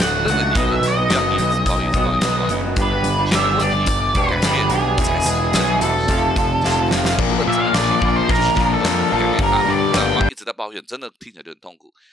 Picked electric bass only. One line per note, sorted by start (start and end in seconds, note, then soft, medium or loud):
0.00 0.25 D1 medium
0.26 0.55 C#2 medium
0.55 0.81 B1 medium
0.81 1.08 B1 medium
1.10 1.36 F#1 medium
1.38 1.64 B1 medium
1.66 1.92 B1 medium
1.93 2.20 B1 medium
2.21 2.47 B1 medium
2.49 2.75 F#1 medium
2.76 3.02 G1 loud
3.04 3.30 G1 medium
3.33 3.58 G1 medium
3.60 3.86 G1 medium
3.87 4.13 G1 medium
4.15 4.41 E1 medium
4.43 4.69 G1 medium
4.70 4.96 B1 medium
4.98 5.24 E1 medium
5.26 5.52 E1 medium
5.54 5.79 B1 medium
5.82 6.07 E1 medium
6.08 6.34 F1 medium
6.36 6.62 F1 medium
6.66 6.90 F1 medium
6.93 7.17 F1 medium
7.18 7.36 A#1 medium
7.47 7.65 A#2 medium
7.73 7.91 A#1 medium
8.02 8.20 A#1 medium
8.29 8.47 A#1 medium
8.57 8.74 A#1 medium
8.84 9.02 F2 medium
9.13 9.30 A#1 medium
9.39 9.57 G1 medium
9.68 9.85 G2 medium
9.95 10.12 G1 medium
10.20 10.29 G1 medium